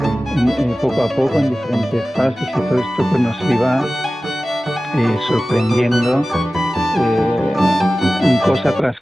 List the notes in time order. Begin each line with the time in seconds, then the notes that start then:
0.00 A2 A3 C#4 E4 A4 A5
0.05 A2 C#4 E4
0.25 C#4 E4 A4 G#5
0.37 F#5
0.46 A2 C#4 E4 A4 E5
0.58 D5
0.67 C#4 E4 A4 C#5
0.79 D5
0.89 A2 C#4 E4 A4 E5
1.10 C#4 E4 A4 C#5
1.21 D5
1.27 B3 E4
1.31 G#2 B3 B4 E5
1.43 D5
1.52 B3 E4 B4 C#5
1.63 B4
1.73 G#2 B3 E4 B4 E5
1.83 D5
1.93 B3 E4 B4 C#5
2.05 D5
2.15 G#2 B3 E4 B4 E5
2.36 B3 E4 B4 F#5
2.48 E5
2.53 F#2 D4 F#4 A4 D5
2.58 F#2 D4 F#4 A4
2.78 D4 F#4 A4 B5
2.99 F#2 D4 F#4 A4 A5
3.20 D4 F#4 A4 G#5
3.40 F#2 D4 F#4 A4 F#5
3.51 A5
3.62 D4 F#4 A4
3.73 G#5
3.78 D4 F#4 A4
3.82 D3 D4 F#4 A4 F#5
4.03 D4 F#4 A4 G#5
4.24 D3 D4 F#4 A4 F#5
4.45 D4 F#4 A4 E5
4.66 D3 D4 F#4 A4 F#5
4.77 G#5
4.87 D4 F#4 A4
4.98 A5
5.04 D4 F#4 B4
5.08 B2 D4 F#4 B4
5.18 B5
5.29 B2 D4 F#4 B4
5.39 C#6
5.49 B2 D4 F#4 B4 D6
5.60 E6
5.70 B2 D4 F#4 B4 D6
5.91 B2 D4 F#4 B4 F#6
6.03 E6
6.13 B2 D4 F#4 B4
6.23 D6
6.30 D4 G4 B4 C#6
6.34 E2 D4 G4 B4
6.54 E2 D4 G4 B4 B5
6.76 E2 D4 G4 B4 A5
6.97 E2 D4 G4 B4 G5
7.18 E2 D4 G4 B4
7.38 E2 D4 G4 B4
7.55 D4 A4 D5
7.59 F#2 D4 A4 D5 A5
7.80 F#2 D4 A4 D5 G5
8.00 F#2 D4 A4 D5 F#5
8.22 F#2 D4 A4 D5 E5
8.40 G2 D4 G4 B4 D5
8.45 G2 G4
8.54 E5
8.64 G2 D4 G4 B4 D5
8.76 C#5